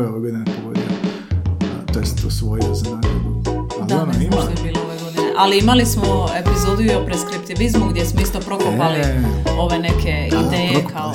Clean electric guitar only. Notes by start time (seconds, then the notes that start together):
2.60 D#4 F#4 B4
2.85 D#4 F#4 B4
3.46 D#4 F#4 B4
3.70 D#4 F#4 B4
4.31 D#4 F#4 B4
4.55 D#4 F#4 B4
5.17 D#4 F#4 B4
5.41 D#4 F#4 B4
6.03 D#4 F#4 B4
6.27 D#4 F#4 B4
6.88 D#4 F#4 B4
7.12 D#4 F#4 B4
7.74 D#4 F#4 B4
7.98 D#4 F#4 B4
8.60 D#4 F#4 B4
8.84 D#4 F#4 B4
9.46 E4 G#4 B4
9.70 E4 G#4 B4
10.32 E4 G#4 B4
10.56 E4 G#4 B4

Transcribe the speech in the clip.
je ove godine pogodio, to jest osvojio za nagradu. Ali Da, ono, ne znam ima, što je bilo ove godine. Ali imali smo epizodu i o preskriptivizmu gdje smo isto prokopali E. ove neke a, ideje prokopali, kao